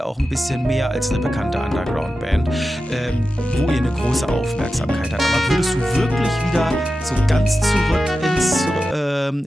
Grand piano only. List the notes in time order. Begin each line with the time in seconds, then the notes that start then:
0.35 F4 F5
0.65 D#4 D#5
0.95 B3 B4
1.25 C#4 C#5
1.41 F3 F4
1.56 G#3 G#4
1.86 A#3 A#4
2.16 F4 F5
2.46 D#4 D#5
2.77 F4 F5
3.07 D#4 D#5
3.38 B3 B4
3.68 C#4 C#5
3.83 F3 F4
3.99 G#3 G#4
4.28 A#3 A#4
4.59 F4 F5
4.89 C#4 C#5
5.18 C#4 C#5
5.49 F#3 F#4
5.79 A#3 A#4
6.10 A#3 A#4
6.24 E3 E4
6.56 G#3 G#4
6.71 D#4 D#5
7.02 A#3 A#4
7.32 D#4 D#5
7.62 G#3 G#4
7.92 D#3 D#4
8.22 F#3 F#4
8.52 C#4 C#5
8.67 E3 E4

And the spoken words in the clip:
auch ein bisschen mehr als eine bekannte Underground-Band, ähm, wo ihr eine große Aufmerksamkeit hat. Aber würdest du wirklich wieder so ganz zurück ins, ähm,